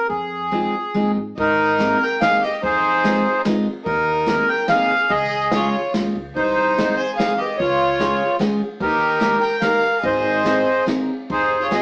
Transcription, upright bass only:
0.10 0.65 F2 medium
0.95 1.14 A#2 medium
1.17 1.36 G#2 medium
1.38 1.92 G#2 medium
2.63 3.17 F2 medium
3.86 4.40 D#2 medium
5.10 5.65 C#2 medium
5.94 6.13 D#2 medium
6.15 6.34 C#2 medium
6.36 6.91 C2 medium
7.60 8.12 C#2 medium
8.81 9.34 D#2 medium
10.03 10.59 G#1 medium
11.30 11.81 F1 medium

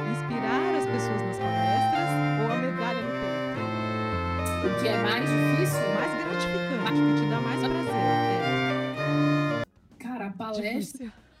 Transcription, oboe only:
0.00 0.31 F4 medium
0.31 0.85 D#4 medium
0.85 1.20 D4 medium
1.39 3.58 C4 medium
3.57 4.63 A4 medium
4.64 5.71 G4 medium
5.73 7.58 F4 medium
7.89 8.92 G4 medium
8.97 9.64 F4 medium

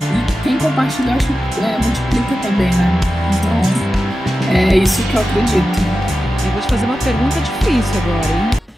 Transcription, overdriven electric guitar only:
0.00 0.27 D3 medium
0.00 0.28 A3 medium
0.00 0.28 D4 medium
0.00 0.28 F4 medium
0.28 0.58 D3 loud
0.28 0.58 A3 loud
0.28 0.59 D4 medium
0.28 0.59 F4 loud
0.59 1.19 D3 medium
0.59 1.19 A3 medium
0.59 1.19 D4 medium
0.59 1.19 F4 loud
1.19 1.81 C3 loud
1.19 1.81 E3 loud
1.19 1.82 G3 loud
1.19 1.81 C4 loud
1.19 1.82 E4 loud
1.81 2.09 C3 medium
1.81 2.09 E3 medium
1.81 2.10 G3 medium
1.81 2.10 C4 medium
1.81 2.10 E4 medium
2.10 2.40 C3 medium
2.10 2.40 E3 medium
2.10 2.41 G3 loud
2.10 2.41 C4 medium
2.10 2.41 E4 loud
2.41 3.01 C3 medium
2.41 3.01 E3 medium
2.41 3.02 G3 loud
2.41 3.02 C4 medium
2.41 3.03 E4 loud
3.02 3.62 C3 loud
3.02 3.63 E3 loud
3.02 3.63 G3 loud
3.02 3.64 C4 medium
3.02 3.64 E4 loud
3.64 3.92 C3 medium
3.64 3.93 E3 medium
3.64 3.94 G3 medium
3.64 3.94 C4 medium
3.64 3.94 E4 medium
3.94 4.23 C3 loud
3.94 4.24 E3 medium
3.94 4.25 G3 loud
3.94 4.25 C4 medium
3.94 4.25 E4 loud
4.24 4.85 C3 medium
4.24 4.85 E3 medium
4.24 4.85 G3 medium
4.24 4.85 C4 medium
4.24 4.85 E4 medium
4.86 5.16 G2 medium
4.86 5.15 D3 medium
4.86 5.16 F3 loud
4.86 5.17 G3 loud
4.86 5.18 B3 loud
4.86 5.18 G4 loud
5.16 5.47 G2 medium
5.16 5.46 D3 medium
5.16 5.47 F3 medium
5.16 5.48 G3 medium
5.16 5.48 B3 medium
5.16 5.49 G4 medium
5.47 5.77 G2 medium
5.47 5.78 D3 medium
5.47 5.78 F3 medium
5.47 5.79 G3 medium
5.47 5.80 B3 medium
5.47 5.79 G4 medium
5.78 6.08 G2 medium
5.78 6.09 D3 medium
5.78 6.09 F3 medium
5.78 6.10 G3 medium
5.78 6.11 B3 loud
5.78 6.10 G4 loud
6.09 6.39 G2 medium
6.09 6.39 D3 medium
6.09 6.41 F3 medium
6.09 6.40 G3 medium
6.09 6.42 B3 medium
6.09 6.41 G4 loud
6.41 6.69 G2 medium
6.41 6.70 D3 medium
6.41 6.71 F3 medium
6.41 6.71 G3 medium
6.41 6.72 B3 medium
6.41 6.72 G4 medium
6.70 7.00 G2 loud
6.70 7.00 D3 loud
6.70 7.01 F3 loud
6.70 7.02 G3 loud
6.70 7.02 B3 loud
6.70 7.02 G4 loud
7.02 7.31 G2 medium
7.02 7.31 D3 medium
7.02 7.32 F3 medium
7.02 7.32 G3 medium
7.02 7.33 B3 medium
7.02 7.33 G4 medium
7.32 7.61 G2 medium
7.32 7.61 D3 medium
7.32 7.62 F3 medium
7.32 7.62 G3 medium
7.32 7.64 B3 medium
7.32 7.63 G4 medium
7.62 7.91 G2 medium
7.62 7.91 D3 medium
7.62 7.92 F3 medium
7.62 7.92 G3 loud
7.62 7.93 B3 medium
7.62 7.93 G4 loud
7.92 8.22 G2 medium
7.92 8.22 D3 medium
7.92 8.22 F3 medium
7.92 8.23 G3 medium
7.92 8.24 B3 medium
7.92 8.23 G4 medium
8.23 8.51 G2 medium
8.23 8.52 D3 medium
8.23 8.52 F3 medium
8.23 8.52 G3 medium
8.23 8.54 B3 medium
8.23 8.52 G4 medium
8.53 8.59 A2 loud
8.53 8.59 E3 loud
8.53 8.59 C4 loud
8.53 8.59 E4 loud
8.53 8.59 A4 loud

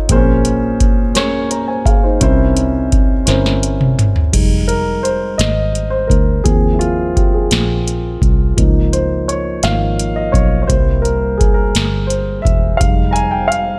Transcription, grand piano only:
0.00 0.12 D#4 medium
0.00 0.12 F4 medium
0.00 0.12 A4 medium
0.00 0.12 C#5 medium
0.09 1.12 A#2 medium
0.09 0.16 C4 medium
0.09 1.00 G#4 medium
0.09 1.01 A#4 medium
0.09 1.01 C5 medium
0.16 1.03 C#4 medium
1.14 2.06 C#4 medium
1.14 1.51 G#4 medium
1.14 1.51 A#4 medium
1.14 1.49 C#5 medium
1.51 1.68 C#5 soft
1.51 1.68 A#5 medium
1.68 1.85 C5 soft
1.68 1.85 G#5 medium
1.86 2.04 G#4 soft
1.86 2.03 F5 medium
2.03 2.38 D#4 medium
2.03 2.21 C5 medium
2.20 3.24 C3 medium
2.20 3.12 C#4 medium
2.20 3.12 E4 medium
2.20 3.13 A#4 medium
2.20 3.13 C5 medium
3.25 4.17 C#4 medium
3.25 4.18 E4 medium
3.25 4.18 A#4 medium
3.25 4.18 C5 medium
4.32 5.35 G3 soft
4.32 5.36 G#3 soft
4.32 5.36 D#4 soft
4.68 5.05 A#4 medium
5.03 5.40 C5 medium
5.38 5.94 D#5 medium
5.90 6.10 C5 medium
6.07 6.46 A#4 medium
6.44 7.47 F3 soft
6.44 7.48 A#3 soft
6.44 7.48 C4 soft
6.44 6.74 G#4 medium
6.72 6.80 E4 soft
6.79 7.17 F4 medium
7.15 7.34 G4 medium
7.34 7.67 G#4 medium
8.57 9.59 F3 medium
8.57 9.59 A#3 soft
8.57 9.60 D#4 medium
8.93 9.29 C5 medium
9.28 9.36 C#5 medium
9.64 9.95 F3 soft
9.64 9.96 A#3 soft
9.64 9.96 D#4 soft
9.64 10.18 F5 medium
10.16 10.34 D#5 medium
10.32 10.61 C#5 medium
10.62 10.69 C#5 medium
10.67 11.71 G3 soft
10.67 11.71 A#3 soft
10.67 11.71 E4 medium
10.67 11.05 C5 medium
11.02 11.39 A#4 medium
11.38 11.57 G#4 medium
11.54 11.62 A#4 medium
12.07 12.45 C5 medium
12.42 12.80 E5 medium
12.77 13.78 G3 soft
12.77 13.78 G#3 soft
12.77 13.78 D#4 soft
12.77 13.10 F5 medium
13.11 13.18 G#5 medium
13.11 13.15 A#5 medium
13.31 13.50 G5 medium
13.48 13.78 F5 medium

